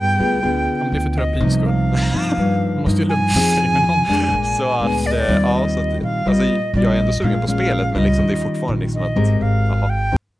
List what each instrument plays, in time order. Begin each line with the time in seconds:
Already playing: upright bass G2, nylon-string guitar G3 B3 F4 G#4, flute G5
0.19 upright bass D2, nylon-string guitar B3 F4 G#4
0.42 upright bass D2, nylon-string guitar D3 B3 F4 G#4
0.92 upright bass D2
1.18 flute D#5
1.40 upright bass C2, nylon-string guitar C3 F3 A#3 D#4
1.66 flute F5
2.13 upright bass G2, nylon-string guitar F3 A#3 D#4, flute F5
2.37 upright bass G2, nylon-string guitar G2
2.86 upright bass G2, nylon-string guitar F3 A#3 D#4
3.09 flute G#5
3.34 upright bass F2, nylon-string guitar F3 C4 D#4 G#4
4.08 upright bass F2, nylon-string guitar G#3 D4
4.32 upright bass A#1, nylon-string guitar A#2
4.80 upright bass D2, nylon-string guitar G#3 B3 D4
5.06 flute D5
5.11 flute D#5
5.20 flute D5
5.28 upright bass D#2, nylon-string guitar D#3 G3 C4 F4
5.55 flute D#5
6.01 upright bass A#1, flute F5
6.25 upright bass A#1, nylon-string guitar A#2 G3 C4 F4, flute D#5
6.74 upright bass A#1, nylon-string guitar G3 C4 F4, flute D#5
7.22 upright bass A#1, nylon-string guitar A#2 G#3 C#4 F4, flute F5
7.47 nylon-string guitar G#3 C#4 F4, flute F5
7.95 upright bass C#2, nylon-string guitar G3 C#4 F4, flute D#5
8.18 upright bass D#2, nylon-string guitar D#3
8.68 upright bass A#1
8.94 flute D#5
9.16 upright bass G#1, nylon-string guitar G#3 C4 G4 A#4
9.41 upright bass G#1, flute F5
9.90 flute G5
10.12 upright bass D#2, nylon-string guitar D#3 C4 G4 A#4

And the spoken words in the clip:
Ja, men det är för terapins skull. Man måste ju lugna sig med någonting. Så att, eh, ja, så att, alltså jag är ändå sugen på spelet, men liksom det är fortfarande liksom att, jaha,